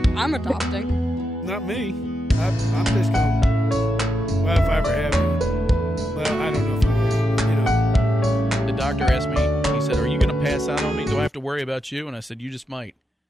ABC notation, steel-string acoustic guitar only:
X:1
M:4/4
L:1/16
Q:"Swing 16ths" 1/4=106
K:E
V:1 name="Steel-string acoustic guitar"
[E,,G]2 G,2 B,2 G2 E,2 B,2 G,2 B,2 | [K:A] [A,,E]2 B, C A,2 C2 A,2 E2 A,2 C2 | [E,,E]2 D2 A,2 D2 A,2 E2 A,2 D2 | [A,,E]2 C2 =G,2 C2 G,2 E2 G,2 C2 |
[D,F]2 C2 A,2 C2 A,2 F2 A,2 C2 |]